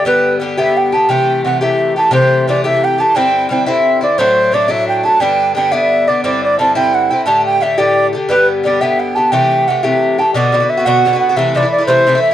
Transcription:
X:1
M:6/8
L:1/16
Q:3/8=117
K:Ador
V:1 name="Flute"
B4 z2 e2 g2 a2 | g4 f2 e4 a2 | c4 d2 e2 g2 a2 | g4 g2 e4 d2 |
c4 d2 e2 g2 a2 | g4 g2 e4 d2 | d2 d2 a2 g2 f2 g2 | a2 g2 e2 d6 |
B2 z2 d2 e2 g2 a2 | g4 f2 e4 a2 | d4 e2 f4 f2 | e2 d2 d2 c4 e2 |]
V:2 name="Bouzouki"
[G,,D,B,G]4 [G,,D,B,G]2 [G,,D,B,G]4 [D,B,G]2 | [C,E,A,G]4 [C,E,A,G]2 [C,E,A,G]4 [E,A,G]2 | [C,E,A,G]4 [C,E,A,G]2 [C,E,A,G]4 [E,A,G]2 | [G,,D,CE]4 [G,,D,CE]2 [G,,D,CE]4 [D,CE]2 |
[A,,F,A,D]4 [A,,F,A,D]2 [A,,F,A,D]4 [F,A,D]2 | [G,,D,B,D]4 [G,,D,B,D]2 [G,,D,B,D]4 [D,B,D]2 | [G,,D,CE]4 [G,,D,CE]2 [G,,D,CE]4 [D,CE]2 | [A,,D,A,G]4 [A,,D,A,G]2 [A,,D,A,G]4 [D,A,G]2 |
[G,,D,B,G]4 [G,,D,B,G]2 [G,,D,B,G]4 [D,B,G]2 | [C,E,A,G]4 [C,E,A,G]2 [C,E,A,G]4 [E,A,G]2 | [B,,D,B,F]2 [B,,D,B,F] [D,B,F]2 [D,B,F] [B,,D,B,F]2 [B,,D,B,F] [D,B,F]2 [D,B,F] | [C,E,A,E]2 [C,E,A,E] [E,A,E]2 [E,A,E] [C,E,A,E]2 [C,E,A,E] [E,A,E]2 z |]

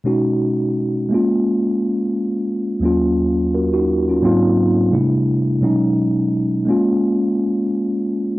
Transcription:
X:1
M:4/4
L:1/16
Q:"Swing 16ths" 1/4=86
K:Bbphr
V:1 name="Tine electric piano"
z16 | z4 [GB] [EG]2 [DF]2 z6 z | z16 |]
V:2 name="Tine electric piano"
[=B,,^G,^C^D^F]6 [A,_B,_D=F]8- [A,B,DF]2 | [E,,G,B,DF]8 [A,,G,B,=CEF]4 [=C,=G,=A,=D=E]4 | [=B,,^F,^G,^C^D]6 [A,_B,_D=F]8- [A,B,DF]2 |]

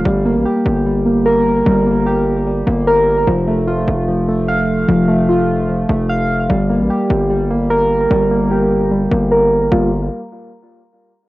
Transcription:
X:1
M:4/4
L:1/16
Q:1/4=149
K:Gm
V:1 name="Synth keys"
G,2 B,2 G4 G,2 B,2 B4 | G,2 B,2 G4 G,2 B,2 B4 | F,2 A,2 F4 F,2 A,2 f4 | F,2 A,2 F4 F,2 A,2 f4 |
G,2 B,2 G4 G,2 B,2 B4 | G,2 B,2 G4 G,2 B,2 B4 | [G,B,F]2 z12 z2 |]
V:2 name="808-style bass" clef=bass
G,,,3 A,,, z2 G,,,8- G,,,2 | G,,,8- G,,,2 G,,,6 | F,,,6 F,,,8- F,,,2 | F,,,8- F,,,2 F,,,6 |
G,,,3 A,,, z2 G,,,8- G,,,2 | G,,,8- G,,,2 G,,,6 | G,,,4 z12 |]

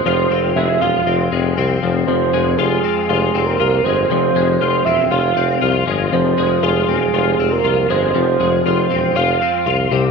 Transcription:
X:1
M:4/4
L:1/16
Q:1/4=119
K:Fm
V:1 name="Soft synth lead"
c4 =e2 f4 z6 | c4 A4 A3 B3 c2 | c4 c2 =e2 f6 z2 | c4 A2 A4- A B3 c2 |
c4 c4 f6 z2 |]
V:2 name="Clean electric guitar"
[F,,A,CF]2 C2 A,2 F2 C2 A,2 C2 F,,2 | F,,2 A,2 F2 C2 F2 C2 F2 A,2 | F,,2 A,2 F2 C2 F2 C2 F2 A,2 | F,,2 A,2 F2 C2 F2 C2 F2 A,2 |
F,,2 A,2 F2 C2 F2 C2 F2 C,2 |]
V:3 name="Tuba" clef=bass
F,,,2 F,,,2 F,,,2 =E,,,2 F,,,2 F,,,2 C,,2 F,,,2 | F,,,2 F,,,2 F,,,2 z2 F,,,2 F,,,2 C,,2 G,,,2 | F,,,2 F,,,2 F,,,2 =E,,,2 F,,,2 F,,,2 C,,2 G,,,2 | F,,,2 F,,,2 F,,,2 =E,,,2 F,,,2 F,,,2 C,,2 G,,,2 |
F,,,2 F,,,2 F,,,2 =E,,,2 F,,,2 z2 C,,2 C,,2 |]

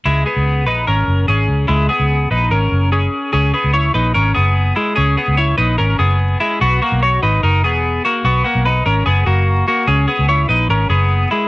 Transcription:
X:1
M:4/4
L:1/16
Q:1/4=147
K:C#dor
V:1 name="Clean electric guitar"
[G,E]2 [B,G]4 [DB]2 [CA]4 [CG]4 | [G,E]2 [B,G]4 [DB]2 [CA]4 [CG]4 | [CG]2 [B,G]2 [Ec]2 [DB]2 [CA]2 [B,G]4 [G,E]2 | [CG]2 [B,G]2 [Ec]2 [DB]2 [CA]2 [B,G]4 [G,E]2 |
[B,F]2 [A,F]2 [Fc]2 [DB]2 [DA]2 [B,G]4 [A,F]2 | [B,F]2 [A,F]2 [DB]2 [CA]2 [B,G]2 [A,F]4 [A,F]2 | [CG]2 [B,G]2 [Ec]2 [DB]2 [CA]2 [B,G]4 [G,E]2 |]
V:2 name="Fingered electric bass" clef=bass
C,,2 z C,,3 A,,,2 G,,,2 F,,,2 G,,,2 C,,2 | C,,2 z C,,3 A,,,2 G,,,2 F,,,4 z2 | C,,2 z C,,3 A,,,2 G,,,2 F,,,4 z2 | C,,2 z C,,3 A,,,2 G,,,2 F,,,4 z2 |
B,,,2 z B,,,3 G,,,2 F,,,2 E,,,4 z2 | B,,,2 z B,,,3 G,,,2 F,,,2 F,,,4 z2 | C,,2 z C,,3 A,,,2 G,,,2 F,,,4 z2 |]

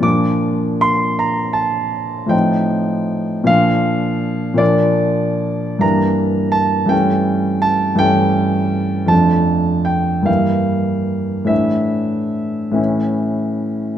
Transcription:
X:1
M:12/8
L:1/8
Q:3/8=52
K:Bb
V:1 name="Grand piano"
d'2 c' b a2 g3 f3 | [K:Aphr] d3 b2 a g2 a g3 | a2 g f3 e3 z3 |]
V:2 name="Grand piano" clef=bass
[B,,F,B,D]6 [A,,F,CE]3 [B,,F,D]3 | [K:Aphr] [B,,F,B,D]3 [G,,E,B,D]3 [G,,E,A,^C]3 [G,,E,A,C]3 | [F,,F,A,D]3 [G,,E,B,E]3 [A,,E,DE]3 [A,,E,^CE]3 |]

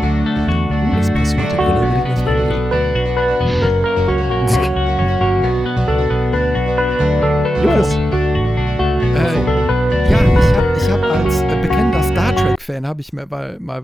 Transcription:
X:1
M:4/4
L:1/16
Q:1/4=134
K:Bm
V:1 name="Tine electric piano"
z12 z2 F2- | F2 z2 A4 B4 B4 | ^A2 A2 F2 F2 F6 F2- | F2 z2 A4 B4 B4 |
A2 B2 A4 F6 F2- | F2 z2 A2 B6 B2 ^A2- | ^A2 A2 F4 F6 F2 |]
V:2 name="Twelve-string acoustic guitar"
[F,A,DF]3 [A,DF]3 [F,A,DF]4 [F,A,DF]2 [D,F,A,DF]4 | [F,B,DF]3 [B,,F,B,DF]2 [B,DF]3 [F,B,DF]3 [B,DF]2 [B,DF]3 | [F,^A,CF]3 [F,,C,F,A,CF]2 [F,A,CF]3 [F,A,CF]3 [F,A,CF]2 [F,A,CF]3 | [F,B,DF]3 [B,,F,B,DF]2 [B,DF]3 [F,B,DF]3 [B,DF]2 [B,DF] [D,F,A,DF]2- |
[D,F,A,DF]3 [D,F,A,DF]2 [A,DF]3 [F,A,DF]3 [A,DF]2 [A,DF]3 | [F,B,DF]3 [B,,F,B,DF]2 [B,DF]3 [F,B,DF]3 [B,DF]2 [B,DF]3 | [F,^A,CF]3 [F,,C,F,A,CF]2 [F,A,CF]3 [F,A,CF]3 [F,A,CF]2 [F,A,CF]3 |]
V:3 name="Clean electric guitar"
D,2 A,2 F2 D2 A,2 F2 D2 A,2 | B,,2 B,2 D2 B,2 D2 F2 D2 B,2 | F,,2 ^A,2 C2 A,2 C2 F2 C2 A,2 | B,,2 B,2 D2 B,2 D2 F2 D2 D,2 |
D,2 A,2 D2 A,2 D2 F2 D2 A,2 | B,,2 B,2 D2 B,2 D2 F2 D2 B,2 | F,,2 ^A,2 C2 A,2 C2 F2 C2 A,2 |]
V:4 name="Fingered electric bass" clef=bass
D,,2 z D,, E,,2 D,,2 F,,2 D,,2 D,2 D,,2 | B,,,2 z B,,, C,,2 B,,,2 D,,2 B,,,4 E,,,2 | F,,,2 z F,,, C,,2 ^A,,,2 C,,2 C,,2 F,,,2 G,,,2 | B,,,2 z B,,, C,,2 B,,,2 D,,2 B,,,4 D,,2 |
D,,2 z D,, C,,2 D,,2 D,,2 A,,,2 B,,,2 C,,2 | B,,,2 z B,,, C,,2 B,,,2 D,,2 B,,,4 E,,,2 | F,,,2 z F,,, C,,2 ^A,,,2 C,,2 C,,2 F,,,2 G,,,2 |]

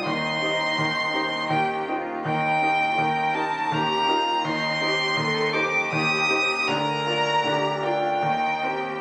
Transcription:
X:1
M:3/4
L:1/8
Q:1/4=81
K:Cdor
V:1 name="Violin"
c'4 g z | g3 a b2 | c'3 d' e'2 | b3 g3 |]
V:2 name="Cello"
E4 G F | E2 B2 G F | E G A G3 | B2 G F E G |]
V:3 name="Grand piano"
[E,,E,] [EGc] [E,,E,] [EGc] [E,,E,] [EGc] | [E,,E,] [EGB] [E,,E,] [EGB] [E,,E,] [EGB] | [E,,E,] [EGc] [E,,E,] [EGc] [E,,E,] [EGc] | [D,,D,] [FBd] [D,,D,] [FBd] [E,,E,] [CBc] |]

